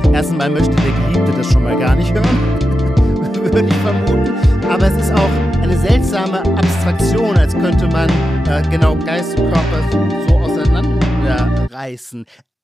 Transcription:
Already playing: D5
0.04 D2 F3 C4 D4 E4 A4 E5 C6, kick, closed hi-hat
0.23 closed hi-hat
0.41 closed hi-hat
0.58 A1 F3 C4 D4 E4 A4, closed hi-hat
0.78 snare, closed hi-hat
0.96 closed hi-hat
1.14 G2 F3 C4 D4 E4 A4, closed hi-hat
1.32 closed hi-hat
1.50 A1, kick, closed hi-hat
1.68 F3 C4 D4 E4 A4
1.87 A1, kick, closed hi-hat
2.06 closed hi-hat
2.24 snare, closed hi-hat
2.61 C2, closed hi-hat
2.79 closed hi-hat
2.97 G1 G3 A#3 D4 F4 G4 A4 F5 A5, kick, closed hi-hat
3.16 closed hi-hat
3.34 closed hi-hat
3.52 G2 G3 A#3 D4 F4 A4, closed hi-hat
3.71 snare, closed hi-hat
3.89 closed hi-hat
4.06 C2 G3 A#3 D4 F4 A4, closed hi-hat
4.26 closed hi-hat
4.43 G2, kick, closed hi-hat
4.61 G3 A#3 D4 F4 A4, snare, closed hi-hat
4.80 D2, kick, closed hi-hat
4.99 closed hi-hat
5.17 snare, closed hi-hat
5.35 closed hi-hat
5.53 F1, closed hi-hat
5.72 closed hi-hat
5.89 F1 F3 A3 C4 E4 G4 E5 A5, kick, closed hi-hat
6.08 closed hi-hat
6.26 closed hi-hat
6.44 F2 F3 A3 C4 E4 G4, closed hi-hat
6.63 snare, closed hi-hat
6.81 closed hi-hat
6.99 A1 F3 A3 C4 E4 G4, closed hi-hat
7.18 closed hi-hat
7.36 F2, kick, closed hi-hat
7.53 F3 A3 C4 E4 G4
7.72 C2, kick, closed hi-hat
7.91 closed hi-hat
8.09 snare, closed hi-hat
8.45 D#2 D5 A#5, closed hi-hat
8.64 closed hi-hat
8.81 D#2 F3 A#3 D4 D#4 G4, kick, closed hi-hat
9.01 closed hi-hat
9.19 closed hi-hat
9.36 A#1 F3 A#3 D4 D#4 G4, closed hi-hat
9.55 snare, closed hi-hat
9.74 closed hi-hat
9.91 G2 F3 A#3 D4 D#4 G4, closed hi-hat
10.10 closed hi-hat
10.28 A#1, kick, closed hi-hat
10.45 F3 A#3 D4 D#4 G4
10.65 A#1, kick, closed hi-hat
10.84 closed hi-hat
11.01 snare, closed hi-hat
11.38 A#1, closed hi-hat
11.57 closed hi-hat

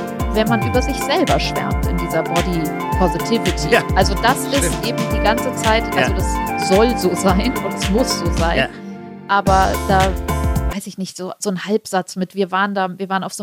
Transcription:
Already playing: D3 G3 A#3 D4 F4 A4 A#4 C5
0.07 shaker
0.20 kick, high tom, high agogo, low woodblock, shaker
0.34 A#3 D4 F4 A4, shaker
0.47 G5, mid tom, shaker
0.62 floor tom, high agogo, shaker
0.73 D3 F3 C4 D4 E4 F4 A4, kick, shaker
0.89 shaker
1.00 D3 C4 E4 F4 C5, cross-stick, high agogo, shaker
1.16 F5, shaker
1.29 kick, clap, shaker
1.43 D3 C4 D4 F4 A4, shaker
1.56 cross-stick, high agogo, shaker
1.71 kick, shaker
1.82 D3 C4 E4 F4 A4 F5, kick, shaker
1.98 high agogo, shaker
2.09 D3 C4 E4 F4 A4, shaker
2.26 G5, cross-stick, shaker
2.38 F5, kick, clap, high agogo, shaker
2.52 D3 C4 E4 F4 G4, shaker
2.65 shaker
2.80 A5, high agogo, shaker
2.91 D3 C4 E4 F4 A4, kick, shaker
3.07 shaker
3.19 D3 C4 D4 F4 A4 F5, cross-stick, high agogo, shaker
3.35 shaker
3.47 kick, clap, shaker
3.61 D3 C4 D4 F4 G4, shaker
3.74 cross-stick, high agogo, shaker
3.89 kick, shaker
4.00 D3 C4 E4 F4 A4, kick, shaker
4.16 high agogo, shaker
4.28 D3 C4 E4 F4 A4, cross-stick, snare, shaker
4.44 shaker
4.56 kick, clap, high agogo, shaker
4.70 D3 C4 E4 F4 A4, snare, shaker
4.83 D5, cross-stick, shaker
4.98 snare, high agogo, shaker
5.09 G2 D3 G3 A#3 D4 F4 A4, kick, shaker
5.26 shaker
5.37 G2 A#3 D4 F4 A4, cross-stick, high agogo, shaker
5.53 F5, shaker
5.65 kick, clap, shaker
5.79 G2 A#3 D4 F4 A4, shaker
5.92 cross-stick, high agogo, shaker
6.07 kick, shaker
6.18 G2 A#3 D4 F4 C5 A5, kick, shaker
6.35 high agogo, shaker
6.46 G2 A#3 D4 F4 A4 G5, shaker
6.62 cross-stick, shaker
6.74 kick, clap, high agogo, shaker
6.88 G2 A#3 D4 F4 C5, shaker
7.01 F5, shaker
7.16 high agogo, shaker
7.27 G2 A#3 D4 F4 A4, kick, shaker
7.44 shaker
7.54 G2 A#3 D4 F4 A4, cross-stick, high agogo, shaker
7.71 shaker
7.83 kick, clap, shaker
7.97 G2 A#3 D4 F4 C5, shaker
8.10 cross-stick, high agogo, shaker
8.25 kick, shaker
8.38 kick, snare
9.46 D2 C4 E4 F4 A4, kick, crash, shaker
9.62 shaker
9.74 cross-stick, open hi-hat, high agogo, shaker
9.89 D2, shaker
10.01 kick, clap, shaker
10.16 shaker
10.28 D2 C4 E4 F4 A4, cross-stick, open hi-hat, high agogo, shaker
10.44 kick, shaker
10.56 C2, kick, shaker
10.70 C4

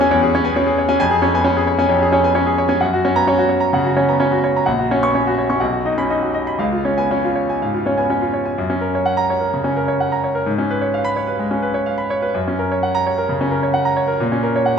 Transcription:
Already playing: E2 B3 G#4 C#5
0.00 C#4 G#5
0.11 E2 C#5
0.23 G#4
0.35 C#4 C#5
0.44 B3 G#5
0.56 C#4 C#5
0.67 G#4
0.78 C#5
0.89 C#4 G#5
1.00 F2 G#5
1.11 G#4
1.22 C#4 C#5
1.34 B3 G#5
1.44 C#4 C#5
1.57 G#4
1.67 C#5
1.79 C#4 G#5
1.89 F2 C#5
2.02 G#4
2.12 C#4 C#5
2.24 B3 G#5
2.35 C#4 C#5
2.47 G#4
2.58 C#5
2.69 C#4 G#5
2.80 F#2 F#5
2.93 F#4
3.05 C#4 C#5
3.15 B3 A#5
3.27 C#4 C#5
3.38 F#4
3.49 C#5
3.60 A#5
3.73 C#3 F#5
3.85 F#4
3.97 C#4 C#5
4.08 B3 A#5
4.20 C#4 C#5
4.32 F#4
4.44 C#5
4.56 A#5
4.66 A#1 F#5
4.79 F#4
4.91 C#4 C#5
5.03 B3 C#6
5.15 C#4 C#5
5.27 F#4
5.38 C#5
5.50 C#4 C#6
5.60 B1 F#5
5.73 F#4
5.86 D#4 D#5
5.98 C#4 B5
6.10 D#4 D#5
6.22 F#4
6.34 D#5
6.47 B5
6.59 C#2 F5
6.72 F4
6.85 C#4 C#5
6.98 B3 G#5
7.11 C#4 C#5
7.24 F4
7.35 C#5
7.50 G#5
7.62 G#2 F5
7.74 F4
7.86 C#4 C#5
7.98 B3 G#5
8.10 C#4 C#5
8.21 F4
8.34 C#5
8.45 G#5
8.58 F#2
8.70 C#4
8.81 A#4
8.95 C#5
9.06 F#5
9.17 A#5
9.30 C#5
9.41 A#4
9.54 C#3
9.64 C#4
9.76 A#4
9.88 C#5
10.00 F#5
10.12 A#5
10.24 C#5
10.35 A#4
10.46 G#2
10.58 C#4
10.71 B4
10.81 C#5
10.94 F5
11.05 B5
11.16 C#5
11.27 B4
11.39 G#3
11.51 C#4
11.62 B4
11.74 C#5
11.86 F5
11.98 B5
12.10 C#5
12.22 B4
12.34 F#2
12.48 C#4
12.59 A#4
12.72 C#5
12.83 F#5
12.95 A#5
13.07 C#5
13.18 A#4
13.29 C#3
13.41 C#4
13.51 A#4
13.63 C#5
13.74 F#5
13.85 A#5
13.96 C#5
14.07 A#4
14.20 A#2
14.32 C#4
14.43 A#4
14.56 C#5
14.66 F#5

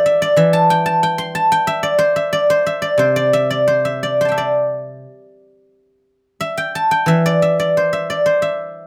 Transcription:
Already playing: E3 G4 A4 C5 D5
0.06 E5
0.22 D5
0.36 E3 E5
0.53 A5
0.70 G5
0.86 A5
1.03 G5
1.18 C6
1.35 A5
1.52 G5
1.67 E5
1.83 D5
1.98 C5
2.16 E5
2.33 D5
2.50 C5
2.66 E5
2.82 D5
2.98 C3 C5
3.16 D5
3.33 E5
3.50 D5
3.68 C5
3.85 E5
4.03 D5
4.21 C5 C6
4.25 G5 A5
4.32 E5
4.38 D5
6.41 E5
6.58 G5
6.75 A5
6.91 G5
7.06 E3 E5
7.26 D5
7.42 E5
7.60 D5
7.77 C5
7.93 E5
8.10 D5
8.26 C5
8.42 E5

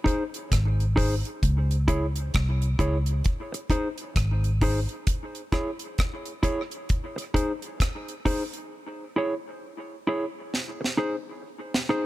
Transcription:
0.04 D#4 G#4 C5, kick, closed hi-hat
0.34 closed hi-hat
0.52 G#1, kick, cross-stick, closed hi-hat
0.80 closed hi-hat
0.96 D#4 G#4 C5, kick, open hi-hat
1.25 closed hi-hat
1.43 C#2, kick, closed hi-hat
1.71 closed hi-hat
1.88 E4 G#4 C#5, kick, closed hi-hat
2.16 closed hi-hat
2.34 C2, kick, cross-stick, closed hi-hat
2.62 closed hi-hat
2.79 C#2 E4 G#4 C#5, kick, closed hi-hat
3.06 closed hi-hat
3.24 kick, closed hi-hat
3.52 muted clean electric guitar stroke, closed hi-hat
3.70 D#4 G#4 C5, kick, closed hi-hat
3.98 closed hi-hat
4.16 G#1, kick, cross-stick, closed hi-hat
4.44 closed hi-hat
4.61 D#4 G#4 C5, kick, open hi-hat
4.89 closed hi-hat
5.07 kick, closed hi-hat
5.35 closed hi-hat
5.52 E4 G#4 C#5, kick, cross-stick, closed hi-hat
5.79 closed hi-hat
5.98 kick, cross-stick, closed hi-hat
6.26 closed hi-hat
6.43 E4 G#4 C#5, kick, closed hi-hat
6.71 closed hi-hat
6.89 kick, closed hi-hat
7.16 muted clean electric guitar stroke, closed hi-hat
7.34 D#4 G#4 C5, kick, closed hi-hat
7.62 closed hi-hat
7.80 kick, cross-stick, closed hi-hat
8.08 closed hi-hat
8.25 D#4 G#4 C5, kick, open hi-hat
8.53 closed hi-hat
9.16 E4 G#4 C#5
10.07 E4 G#4 C#5
10.54 snare
10.81 muted clean electric guitar stroke, snare
10.97 D#4 G#4 C5
11.74 snare
11.89 D#4 G#4 C5

